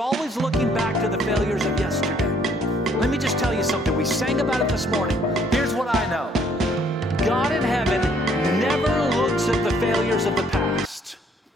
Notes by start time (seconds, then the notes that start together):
0.12 snare
0.40 mid tom
0.53 A#1 A#2 F3 G3 A#3 D4 F4 G4 D5, kick, closed hi-hat
0.78 G1, cross-stick, closed hi-hat
0.94 A#1 A#3 F4 G4 F5, closed hi-hat
1.20 C2, cross-stick, closed hi-hat
1.28 A#3 F4 G4 D5
1.36 D2 D3 A3 C4 D#4 F#4, kick, closed hi-hat
1.61 C4 D#4 F#4 D5, cross-stick, closed hi-hat
1.78 F#1, kick, closed hi-hat
1.91 C4 D#4 F#4 D5
2.03 cross-stick, closed hi-hat
2.19 G1 G2 F3 G3 A#3 F4 G4 D5, kick, closed hi-hat
2.44 A1, cross-stick, closed hi-hat
2.61 A#1 A#3 F4 G4 A#4, closed hi-hat
2.86 D2, cross-stick, closed hi-hat
2.94 A#3 F4 G4 A4
3.02 G1 G2 F3 B3 G4, kick, closed hi-hat
3.27 B3 F4 G4 D5, cross-stick, closed hi-hat
3.44 F1, kick, closed hi-hat
3.56 B3 F4 G4 D5
3.69 cross-stick, closed hi-hat
3.85 G1 G2 D#3 G3 A#3 C4 D#4 G4 C5, kick, closed hi-hat
4.11 A1, cross-stick, closed hi-hat
4.27 A#1 A#3 D#4 G4 C5, closed hi-hat
4.53 C2, cross-stick, closed hi-hat
4.60 A#3 D#4 G4 D#5
4.69 F1 D#3 F3 A3 F4, kick, closed hi-hat
4.93 A3 D#4 F4 C5, cross-stick, closed hi-hat
5.10 A1, kick, closed hi-hat
5.22 A3 D#4 F4 D#5
5.36 cross-stick, closed hi-hat
5.51 F1 A#3 D4 F4 D5, kick, snare, crash
5.94 F1 F5 A#5, kick, snare
6.35 F1 D#3 A3 C4 D#4 F4 C5, kick, snare
6.60 F1 A3 D#4 F4 C5, kick, snare, crash
6.77 mid tom
7.02 floor tom
7.10 floor tom
7.19 A#1 A#2 D3 F3 G3 A#3 F4 G4 A#4 D5 G5, kick, closed hi-hat
7.44 cross-stick, closed hi-hat
7.52 A#3 F4 G4 D5
7.61 C2, closed hi-hat
7.86 A3 A#3 C4 F4 F#4 G4 F5, kick, cross-stick, closed hi-hat
8.02 D2 D3 F#3 C4 D#4 F#4 D5 D#5 C6, kick, closed hi-hat
8.16 C4 D#4 F#4 D5
8.27 C4 F#4 A4, cross-stick, closed hi-hat
8.44 F#2 C4 D#4 F#4 C5, closed hi-hat
8.70 F#1 A4, cross-stick, closed hi-hat
8.86 G1 G2 F3 G3 A#3 D4 F4 G4 D5 F5 A#5, kick, closed hi-hat
9.12 G4, cross-stick, closed hi-hat
9.20 A#3 F4 G4 A#4
9.28 A1 A#3 D4 F4, closed hi-hat
9.53 A#3 F4 G4 A#4, kick, cross-stick, closed hi-hat
9.69 G1 G2 B2 F3 D4 B5, kick, closed hi-hat
9.81 B3 F4 G4 D5
9.94 B1 B5, cross-stick, closed hi-hat
10.11 A1 B3 F4 G4 A4 G5, closed hi-hat
10.37 F1, cross-stick, closed hi-hat
10.53 G1 G2 D#3 G3 A#3 C4 D#4 G4 A#4 C5 D#5 G5 C6, kick, closed hi-hat
10.78 cross-stick, closed hi-hat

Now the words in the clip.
always looking back to the failures of yesterday. Let me just tell you something. We sang about it this morning. Here's what I know God in heaven never looks at the failures of the past,